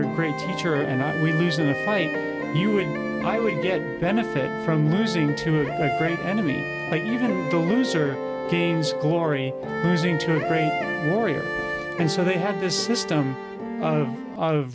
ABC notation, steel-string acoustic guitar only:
X:1
M:3/4
L:1/16
Q:1/4=75
K:Dphr
V:1 name="Steel-string acoustic guitar"
[E,G]2 D2 G4 G2 D2 | [D,,F]2 A,2 F4 F2 A,2 | D,,2 F2 A2 F2 A2 F2 | [Cc]2 F G c2 G2 c2 G2 |
D,,2 F2 A2 F2 A2 F2 | [G,A]2 G2 A2 G2 A2 G2 |]